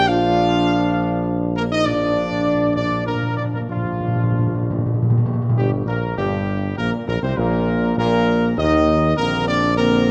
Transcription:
Already playing: tuba A#1
0.08 trombone section F3 D4, french horn section F4, trumpet section F5
1.57 french horn section A#3, trumpet section A#4
1.72 french horn section D#4, trumpet section D#5
1.86 timpani A#2, trombone section F3 D4, french horn section D4, trumpet section D5
1.94 timpani A#2
2.01 timpani A#2
2.09 timpani A#2
2.16 timpani A#2
2.24 timpani A#2
2.32 timpani A#2
2.39 timpani A#2
2.47 timpani A#2
2.54 timpani A#2
2.62 timpani A#2
2.69 timpani A#2
2.76 timpani A#2, french horn section D4, trumpet section D5
2.92 timpani A#2
2.99 timpani A#2
3.06 timpani A#2, trombone section F3 D4, french horn section A#3, trumpet section A#4
3.15 timpani A#2
3.22 timpani A#2
3.30 timpani A#2
3.37 timpani A#2, french horn section D4, trumpet section D5
3.45 timpani A#2
3.53 timpani A#2, french horn section A#3, trumpet section A#4
3.61 timpani A#2
3.68 tuba A#1, timpani A#2, trombone section F3 D4, french horn section F3, trumpet section F4
3.76 timpani A#2
3.84 timpani A#2
3.93 timpani A#2
4.00 timpani A#2
4.08 timpani A#2
4.16 timpani A#2
4.23 timpani A#2
4.31 timpani A#2
4.39 timpani A#2
4.47 timpani A#2
4.54 timpani A#2
4.62 timpani A#2
4.70 timpani A#2
4.78 timpani A#2
4.86 timpani A#2
4.94 timpani A#2
5.02 timpani A#2
5.10 timpani A#2
5.18 timpani A#2
5.26 timpani A#2
5.33 timpani A#2
5.42 timpani A#2
5.49 timpani A#2
5.56 tuba G1, trombone section G2, french horn section G3, trumpet section G4
5.86 tuba A#1, trombone section A#2, french horn section A#3, trumpet section A#4
6.16 tuba G1, trombone section G2, french horn section G3, trumpet section G4
6.77 tuba A#1, trombone section A#2, french horn section A#3, trumpet section A#4
7.07 tuba A#1, trombone section A#2, french horn section A#3, trumpet section A#4
7.23 tuba C2, trombone section C3, french horn section C4, trumpet section C5
7.37 tuba A#1, trombone section A#2, french horn section A#3, trumpet section A#4
7.97 tuba A#1, trombone section A#2, french horn section A#3, trumpet section A#4
8.57 tuba D#2, trombone section D#3, french horn section D#4, trumpet section D#5
9.17 tuba A#1, trombone section D3 C4, french horn section A#3, trumpet section A#4
9.47 french horn section D4, trumpet section D5
9.78 trombone section D3 C4, french horn section A#3, trumpet section A#4

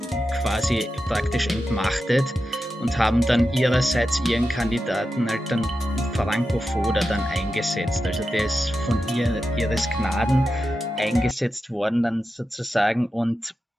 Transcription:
Already playing: synth texture D#5
0.03 closed hi-hat
0.09 soft synth lead F5, closed hi-hat
0.12 sub bass C#2, analog synth pad D#3 G#3 C#4 F4, synth bell C#5, kick, closed hi-hat
0.29 synth bell C#5, closed hi-hat, cabasa
0.35 cabasa
0.40 cabasa
0.46 soft synth lead C#5, synth bell C#5, closed hi-hat, cabasa
0.51 closed hi-hat, cabasa
0.55 closed hi-hat, cabasa
0.59 closed hi-hat
0.63 sub bass F2, synth bell C#6, kick, closed hi-hat
0.68 closed hi-hat
0.72 closed hi-hat
0.76 closed hi-hat
0.81 closed hi-hat, cabasa, claves
0.98 synth bell C#6, kick, closed hi-hat
1.07 kick
1.15 sub bass C#2, soft synth lead G#4, synth bell C#6, kick, closed hi-hat
1.24 kick
1.32 synth bell F5, closed hi-hat
1.49 soft synth lead A#4, snare, closed hi-hat
1.67 synth bell C#5, closed hi-hat
1.84 sub bass G#1, synth bell C#5, kick, closed hi-hat, claves
2.01 synth bell C#5, closed hi-hat
2.19 synth bell C#6, closed hi-hat
2.36 kick, closed hi-hat
2.53 soft synth lead C5, synth bell C#6, cabasa, claves
2.62 closed hi-hat
2.70 synth bell C#6, closed hi-hat
2.87 sub bass C#2, soft synth lead C#5, synth bell F5, kick, closed hi-hat
3.05 closed hi-hat
3.22 synth bell C#5, closed hi-hat
3.39 sub bass F2, synth bell C#5, kick
3.56 synth bell C#5, soft synth lead D#5, closed hi-hat, cabasa, claves
3.74 synth bell C#6, kick
3.91 sub bass C#2, closed hi-hat
4.08 synth bell C#6, closed hi-hat
4.26 synth bell C#6, snare, closed hi-hat
4.43 synth bell F5, closed hi-hat
4.60 sub bass G#1, closed hi-hat, cabasa
4.77 synth bell C#5, closed hi-hat
4.95 synth bell C#5, closed hi-hat
5.12 synth bell C#5, closed hi-hat
5.29 synth bell C#6, closed hi-hat
5.46 closed hi-hat, claves
5.58 claves
5.63 sub bass C#2, synth bell C#6, kick, closed hi-hat
5.69 claves
5.81 synth bell C#6, closed hi-hat, cabasa
5.98 synth bell F5, closed hi-hat
6.15 sub bass F2, kick, closed hi-hat
6.32 synth bell C#5, closed hi-hat, cabasa, claves
6.50 synth bell C#5, kick, closed hi-hat
6.67 sub bass C#2, synth bell C#5, soft synth lead G5, closed hi-hat
6.84 synth bell C#6, closed hi-hat
7.01 soft synth lead F5, snare, closed hi-hat
7.19 synth bell C#6, closed hi-hat
7.36 sub bass G#1, synth bell C#6, kick, closed hi-hat, claves
7.53 synth bell F5, closed hi-hat
7.70 closed hi-hat
7.88 synth bell C#5, kick, closed hi-hat
7.96 kick
8.05 synth bell C#5, soft synth lead D#5, kick, claves
8.13 kick, cabasa, claves
8.22 synth bell C#5, closed hi-hat
8.28 claves
8.39 sub bass C#2, soft synth lead C#5, synth bell C#6, kick, closed hi-hat
8.57 closed hi-hat
8.74 synth bell C#6, closed hi-hat
8.91 sub bass F2, synth bell C#6, kick, closed hi-hat
9.03 closed hi-hat
9.08 synth bell F5, closed hi-hat, cabasa, claves
9.14 closed hi-hat
9.26 kick, closed hi-hat
9.43 sub bass C#2, synth bell C#5, soft synth lead D#5, closed hi-hat
9.60 synth bell C#5, closed hi-hat
9.77 synth bell C#5, soft synth lead G#5, snare, closed hi-hat
9.95 sub bass C#2, synth bell C#6
10.03 closed hi-hat
10.12 closed hi-hat, cabasa
10.29 synth bell C#5, closed hi-hat
10.46 synth bell C5, soft synth lead F5, closed hi-hat
10.63 synth bell G#4, closed hi-hat
10.81 closed hi-hat
10.98 synth bell C5, closed hi-hat, claves
11.02 closed hi-hat
11.07 closed hi-hat
11.11 closed hi-hat
11.15 sub bass B1, analog synth pad F#3 B3 F#4, synth bell C#5, soft synth lead F#5, kick, closed hi-hat

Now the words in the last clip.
quasi praktisch entmachtet und haben dann ihrerseits ihren Kandidaten halt dann Franco Foda dann eingesetzt. Also der ist von ihr, ihres Gnaden eingesetzt worden dann sozusagen und